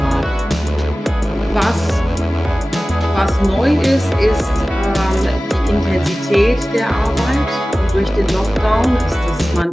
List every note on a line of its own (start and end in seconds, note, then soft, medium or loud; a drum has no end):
0.00 0.21 E2 loud
0.00 3.24 D3 medium
0.00 7.69 G#3 medium
0.00 0.17 B3 medium
0.00 1.02 B3 medium
0.00 0.17 D4 medium
0.00 0.17 E4 medium
0.00 9.62 E4 medium
0.00 0.17 G#4 medium
0.11 closed hi-hat medium
0.23 0.45 B3 medium
0.23 0.45 D4 medium
0.23 0.45 E4 medium
0.23 0.45 F#4 loud
0.23 kick medium
0.39 closed hi-hat soft
0.50 0.92 D2 medium
0.50 snare loud
0.50 closed hi-hat medium
0.67 closed hi-hat medium
0.79 snare soft
1.06 1.21 B3 medium
1.06 3.26 C#4 medium
1.06 1.21 D4 medium
1.06 1.21 E4 medium
1.06 1.21 G#4 medium
1.06 kick loud
1.06 closed hi-hat medium
1.22 1.47 G#1 medium
1.22 closed hi-hat medium
1.50 1.60 G#1 loud
1.62 2.15 E2 medium
1.62 snare loud
1.62 closed hi-hat medium
1.78 closed hi-hat medium
1.89 2.05 B3 medium
1.89 2.05 D4 medium
1.89 2.05 E4 medium
1.89 2.05 C#5 medium
1.89 kick loud
2.17 2.59 E2 loud
2.17 closed hi-hat medium
2.45 2.60 B3 medium
2.45 2.60 D4 medium
2.45 2.60 E4 medium
2.45 2.60 G#4 medium
2.45 kick medium
2.61 closed hi-hat soft
2.73 2.87 B3 medium
2.73 2.87 D4 medium
2.73 2.87 E4 medium
2.73 2.87 G#4 loud
2.73 snare loud
2.73 closed hi-hat medium
2.89 3.14 E2 loud
2.89 2.98 B3 medium
2.89 2.98 D4 medium
2.89 2.98 E4 medium
2.89 2.98 G#4 medium
2.89 closed hi-hat medium
3.00 3.23 B3 loud
3.00 3.23 D4 medium
3.00 3.23 E4 medium
3.00 3.23 G#4 loud
3.00 snare soft
3.17 3.27 D2 loud
3.28 3.54 C#2 medium
3.28 7.69 C#3 medium
3.28 5.48 B3 medium
3.28 3.44 B3 medium
3.28 3.44 C#4 medium
3.28 3.44 E4 medium
3.28 3.44 G#4 medium
3.28 kick loud
3.28 closed hi-hat medium
3.44 closed hi-hat medium
3.56 3.82 E2 medium
3.84 4.25 F#2 medium
3.84 snare loud
3.84 closed hi-hat medium
4.00 closed hi-hat soft
4.12 4.37 B3 medium
4.12 4.37 C#4 medium
4.12 4.37 E4 medium
4.12 4.37 G#4 loud
4.12 kick loud
4.28 4.65 C#2 loud
4.40 4.62 B3 medium
4.40 4.62 C#4 medium
4.40 4.62 E4 medium
4.40 4.62 G#4 medium
4.40 kick loud
4.40 closed hi-hat medium
4.56 closed hi-hat soft
4.68 4.90 B3 medium
4.68 4.90 C#4 medium
4.68 4.90 E4 medium
4.68 4.90 F#4 medium
4.68 kick medium
4.83 closed hi-hat soft
4.95 5.36 B1 medium
4.95 snare loud
4.95 closed hi-hat medium
5.11 closed hi-hat soft
5.13 closed hi-hat soft
5.17 closed hi-hat soft
5.19 closed hi-hat soft
5.21 snare soft
5.21 closed hi-hat soft
5.51 5.66 B3 medium
5.51 7.71 C#4 medium
5.51 5.66 C#4 medium
5.51 5.66 E4 medium
5.51 5.66 G#4 medium
5.51 kick loud
5.51 closed hi-hat medium
5.67 5.92 E2 medium
5.67 closed hi-hat soft
5.94 6.04 E2 loud
6.06 snare loud
6.06 closed hi-hat medium
6.34 6.49 B3 medium
6.34 6.49 C#4 medium
6.34 6.49 E4 medium
6.34 6.49 C#5 medium
6.34 kick loud
6.62 closed hi-hat medium
6.78 closed hi-hat soft
6.90 7.43 C#2 medium
6.90 7.05 B3 medium
6.90 7.05 C#4 medium
6.90 7.05 E4 medium
6.90 7.05 G#4 medium
6.90 kick medium
7.06 closed hi-hat soft
7.17 7.31 B3 medium
7.17 7.31 C#4 medium
7.17 7.31 E4 medium
7.17 7.31 G#4 loud
7.17 snare loud
7.17 closed hi-hat medium
7.33 7.42 B3 medium
7.33 7.42 C#4 medium
7.33 7.42 E4 medium
7.33 7.42 G#4 medium
7.33 closed hi-hat soft
7.45 7.67 B3 loud
7.45 7.67 C#4 medium
7.45 7.67 E4 medium
7.45 7.67 G#4 loud
7.73 7.99 E2 loud
7.73 9.62 D3 medium
7.73 9.62 G#3 medium
7.73 7.88 B3 medium
7.73 9.62 B3 medium
7.73 7.88 D4 medium
7.73 7.88 E4 medium
7.73 7.88 G#4 medium
7.73 kick loud
7.73 closed hi-hat medium
7.89 closed hi-hat medium
8.01 8.27 G#1 loud
8.28 8.70 G#1 medium
8.28 snare loud
8.28 closed hi-hat medium
8.45 closed hi-hat medium
8.56 8.81 B3 medium
8.56 8.81 D4 medium
8.56 8.81 E4 medium
8.56 8.81 G#4 loud
8.56 kick loud
8.73 9.10 E2 loud
8.84 9.06 B3 medium
8.84 9.06 D4 medium
8.84 9.06 E4 medium
8.84 9.06 G#4 medium
8.84 kick loud
8.84 closed hi-hat medium
9.00 closed hi-hat soft
9.12 9.34 B3 medium
9.12 9.34 D4 medium
9.12 9.34 E4 medium
9.12 9.34 F#4 loud
9.12 kick medium
9.28 closed hi-hat soft
9.40 9.62 D2 medium
9.40 snare loud
9.40 closed hi-hat medium
9.56 closed hi-hat medium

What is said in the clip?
war. Was was neu ist, ist ähm, die Intensität der Arbeit ähm, durch den Lockdown, ist, dass man